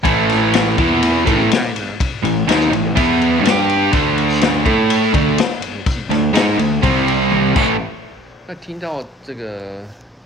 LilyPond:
<<
  \new Staff \with { instrumentName = "Overdriven electric guitar" } { \time 4/4 \key d \major \tempo 4 = 124 <a, e a>4. <e b e'>4 <a, e a>8 r4 | r8 <a, e>8 <dis bes dis'>8 <a, e>8 <e b e'>4 <g d' g'>4 | <d a d'>4. <a e' a'>4 <d a d'>8 r4 | r8 <d a>8 <gis dis' gis'>8 <d a>8 <c g c'>4. <a, e a>8 |
r1 | }
  \new Staff \with { instrumentName = "Picked electric bass" } { \clef bass \time 4/4 \key d \major a,,4. e,4 a,,8 r4 | r8 a,,8 dis,8 a,,8 e,4 g,4 | d,4. a,4 d,8 r4 | r8 d,8 gis,8 d,8 c,4. a,,8 |
r1 | }
  \new DrumStaff \with { instrumentName = "Drums" } \drummode { \time 4/4 <bd cymr>8 <cymr sn>8 <cymr sn>8 <bd cymr>8 cymr8 <bd cymr>8 <cymr sn>8 cymr8 | <bd cymr>8 cymr8 <cymr sn>8 cymr8 <bd cymr>8 cymr8 <cymr sn>8 cymr8 | <bd cymr>8 cymr8 <cymr sn>8 <bd cymr>8 cymr8 <bd cymr>8 <cymr sn>8 cymr8 | <bd cymr>8 <cymr sn>8 <cymr sn>8 cymr8 <bd cymr>8 cymr8 tommh8 <cymc bd>8 |
r4 r4 r4 r4 | }
>>